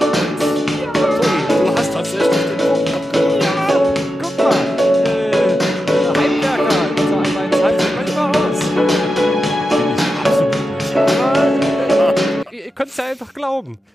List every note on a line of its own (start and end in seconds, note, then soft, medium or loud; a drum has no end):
0.00 1.51 D3 medium
0.00 0.40 D4 medium
0.00 0.40 F#4 medium
0.00 0.41 A4 medium
0.00 0.41 D5 medium
0.00 closed hi-hat soft
0.13 0.36 D2 loud
0.13 snare loud
0.13 tambourine medium
0.40 0.75 D2 loud
0.40 0.84 D4 medium
0.40 0.84 F#4 medium
0.40 0.85 A4 medium
0.40 0.85 D5 medium
0.40 closed hi-hat medium
0.40 tambourine soft
0.56 closed hi-hat soft
0.68 kick medium
0.68 closed hi-hat medium
0.94 1.17 D2 medium
0.94 1.39 D4 medium
0.94 1.39 F#4 medium
0.94 1.39 A4 medium
0.94 1.03 C#5 medium
0.94 kick medium
0.94 closed hi-hat medium
0.94 tambourine soft
1.02 1.43 D5 medium
1.11 closed hi-hat soft
1.22 1.45 D2 loud
1.22 snare loud
1.22 tambourine medium
1.37 snare soft
1.37 closed hi-hat soft
1.49 2.17 A1 medium
1.49 2.28 A2 medium
1.49 2.04 C#4 medium
1.49 2.04 E4 medium
1.49 2.05 A4 medium
1.49 2.05 B4 medium
1.49 closed hi-hat medium
1.49 tambourine medium
1.65 closed hi-hat soft
1.77 kick loud
1.77 closed hi-hat medium
1.77 tambourine medium
1.93 closed hi-hat soft
2.04 closed hi-hat medium
2.04 tambourine medium
2.19 2.51 C#4 medium
2.19 2.51 E4 medium
2.19 2.51 A4 medium
2.19 2.52 B4 medium
2.19 closed hi-hat soft
2.32 2.54 A1 medium
2.32 snare medium
2.32 tambourine medium
2.47 closed hi-hat soft
2.58 2.94 A1 loud
2.58 3.03 C#4 medium
2.58 3.03 E4 medium
2.58 3.03 A4 medium
2.58 3.04 B4 medium
2.58 closed hi-hat medium
2.58 tambourine soft
2.75 closed hi-hat soft
2.86 kick medium
2.86 closed hi-hat medium
2.86 tambourine soft
3.02 closed hi-hat soft
3.13 3.36 A1 medium
3.13 3.58 C#4 medium
3.13 3.58 E4 medium
3.13 3.58 A4 medium
3.13 3.59 B4 medium
3.13 kick medium
3.13 closed hi-hat medium
3.13 tambourine soft
3.29 closed hi-hat soft
3.41 3.64 A1 loud
3.41 snare loud
3.41 tambourine medium
3.57 closed hi-hat soft
3.68 4.36 F#1 medium
3.68 4.23 C#4 medium
3.68 4.23 F#4 medium
3.68 3.76 G#4 medium
3.68 4.24 C#5 medium
3.68 closed hi-hat medium
3.68 tambourine medium
3.75 4.27 A4 medium
3.84 closed hi-hat soft
3.96 kick loud
3.96 closed hi-hat medium
3.96 tambourine soft
4.23 closed hi-hat medium
4.23 tambourine medium
4.38 4.70 C#4 medium
4.38 4.70 F#4 medium
4.38 4.70 A4 medium
4.38 4.71 E5 medium
4.38 closed hi-hat soft
4.51 4.73 F#1 loud
4.51 snare loud
4.51 tambourine medium
4.66 closed hi-hat soft
4.78 5.14 F#1 medium
4.78 5.22 C#4 medium
4.78 5.22 F#4 medium
4.78 5.22 A4 medium
4.78 5.23 C#5 medium
4.78 closed hi-hat medium
4.78 tambourine soft
4.94 closed hi-hat soft
5.06 kick medium
5.06 closed hi-hat medium
5.06 tambourine soft
5.32 5.55 F#1 loud
5.32 5.77 C#4 medium
5.32 5.77 F#4 medium
5.32 5.77 A4 medium
5.32 5.77 B4 medium
5.32 kick medium
5.32 closed hi-hat medium
5.49 closed hi-hat soft
5.60 5.83 F#1 loud
5.60 snare loud
5.60 tambourine medium
5.76 closed hi-hat soft
5.87 6.10 F#1 medium
5.87 6.10 C#4 medium
5.87 6.10 F#4 medium
5.87 6.10 A4 medium
5.87 6.10 B4 medium
5.87 kick loud
5.87 open hi-hat medium
5.87 tambourine medium
6.03 closed hi-hat soft
6.14 6.37 D2 loud
6.14 6.93 D3 medium
6.14 10.21 F#3 medium
6.14 10.21 D4 medium
6.14 6.47 D4 medium
6.14 12.43 F#4 medium
6.14 6.48 F#4 medium
6.14 8.32 A4 medium
6.14 6.48 A4 medium
6.14 6.48 D5 medium
6.14 kick loud
6.14 crash medium
6.14 tambourine medium
6.42 6.65 D2 medium
6.42 kick medium
6.42 closed hi-hat medium
6.42 tambourine medium
6.57 6.89 D4 medium
6.57 6.89 F#4 medium
6.57 6.89 A4 medium
6.57 6.90 D5 medium
6.70 6.92 D2 loud
6.70 snare loud
6.70 closed hi-hat medium
6.70 tambourine medium
6.96 7.32 C#2 medium
6.96 7.41 D4 medium
6.96 7.41 F#4 medium
6.96 7.41 A4 medium
6.96 7.41 D5 medium
6.96 kick medium
6.96 closed hi-hat medium
6.96 tambourine soft
7.24 kick medium
7.24 closed hi-hat medium
7.24 tambourine soft
7.51 7.74 D2 loud
7.51 8.17 D4 medium
7.51 8.17 F#4 medium
7.51 8.17 A4 medium
7.51 8.17 C#5 medium
7.51 closed hi-hat medium
7.79 8.02 D2 loud
7.79 snare loud
7.79 closed hi-hat medium
7.79 tambourine medium
8.06 8.29 D2 medium
8.06 closed hi-hat medium
8.06 tambourine medium
8.33 8.56 D2 loud
8.33 9.12 D3 medium
8.33 8.66 D4 medium
8.33 8.66 F#4 medium
8.33 8.66 A4 medium
8.33 8.67 D5 medium
8.33 10.24 G#5 medium
8.33 kick loud
8.33 closed hi-hat medium
8.33 tambourine soft
8.61 8.84 D2 loud
8.61 kick medium
8.61 closed hi-hat medium
8.61 tambourine soft
8.76 9.08 D4 medium
8.76 9.08 F#4 medium
8.76 9.08 A4 medium
8.76 9.08 B4 medium
8.89 9.11 D2 loud
8.89 snare loud
8.89 closed hi-hat medium
8.89 tambourine medium
9.15 9.51 C#2 medium
9.15 9.60 D4 medium
9.15 9.60 F#4 medium
9.15 9.60 A4 medium
9.15 9.61 B4 medium
9.15 closed hi-hat medium
9.15 tambourine soft
9.43 kick medium
9.43 closed hi-hat medium
9.43 tambourine soft
9.70 9.93 D2 loud
9.70 10.25 D4 medium
9.70 10.24 F#4 medium
9.70 10.24 A4 medium
9.70 10.26 D5 medium
9.70 closed hi-hat medium
9.70 tambourine soft
9.98 10.20 D2 loud
9.98 snare loud
9.98 closed hi-hat medium
9.98 tambourine medium
10.13 snare soft
10.25 10.70 C#2 medium
10.25 11.04 C#3 medium
10.25 12.43 C#3 medium
10.25 10.80 C#4 medium
10.25 12.43 C#4 medium
10.25 10.80 F#4 medium
10.25 10.80 A4 medium
10.25 12.43 A4 medium
10.25 10.81 C#5 medium
10.25 kick loud
10.25 closed hi-hat medium
10.25 tambourine medium
10.52 kick loud
10.52 closed hi-hat medium
10.52 tambourine soft
10.80 11.03 C#2 loud
10.80 kick medium
10.80 closed hi-hat medium
10.80 tambourine medium
10.95 11.27 C#4 medium
10.95 11.27 F#4 medium
10.95 11.27 A4 medium
10.95 11.27 E5 loud
11.07 11.30 C#2 loud
11.07 snare loud
11.07 closed hi-hat medium
11.07 tambourine medium
11.34 11.70 C#2 medium
11.34 11.79 C#4 medium
11.34 11.79 F#4 medium
11.34 11.79 A4 medium
11.34 11.79 E5 medium
11.34 kick medium
11.34 closed hi-hat medium
11.34 tambourine soft
11.62 kick medium
11.62 closed hi-hat medium
11.89 12.12 C#2 loud
11.89 12.43 C#4 medium
11.89 12.43 F#4 medium
11.89 12.43 A4 medium
11.89 12.43 C#5 medium
11.89 closed hi-hat medium
12.16 12.39 C#2 loud
12.16 snare loud
12.16 closed hi-hat medium
12.16 tambourine medium